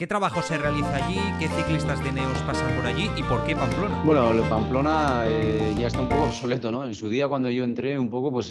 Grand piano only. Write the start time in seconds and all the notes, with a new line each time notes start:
0.64 D3 D4 D5
0.82 F3 F4 F5
1.15 A#3 A#4 A5
1.49 D3 D4 D5
1.84 G3 G4 G5
2.18 A#3 A#4 A#5
2.52 D#3 D#4 D#5
2.86 G3 G4 G5
3.21 D4 D5 D6
3.38 D3 D4 D5
3.55 F3 F4 F5
3.89 A#3 A#4 A5
4.24 D3 D4 D5
4.57 G3 G4 G5
4.92 A#3 A#4 A#5
5.26 D#3 D#4 D#5
5.59 G3 G4 G5
5.94 D4 D5 D6
6.10 A#3 F4 A4 A#4 D5 F5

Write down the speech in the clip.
trabajo se realiza allí? ¿Qué ciclistas de Ineos pasan por allí? ¿Y por qué Pamplona? Bueno, Pamplona eh, ya está un poco obsoleto, ¿no? En su día cuando yo entré un poco pues